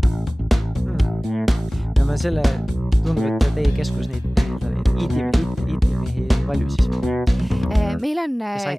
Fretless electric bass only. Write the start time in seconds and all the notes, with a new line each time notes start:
0.03 A1
0.39 A1
0.51 A1
0.75 B1
0.99 A1
1.24 A2
1.48 A1
1.72 A1
1.96 A1
2.32 A1
2.44 A1
2.68 B1
2.92 A1
3.17 A2
3.41 A1
3.64 B1
4.24 B1
4.37 B1
4.61 B1
4.85 B1
5.09 B2
5.34 B1
5.57 B1
5.82 B1
6.17 B1
6.30 B1
6.53 C#2
6.79 B1
7.02 B2
7.27 B1
7.50 B1
7.75 E2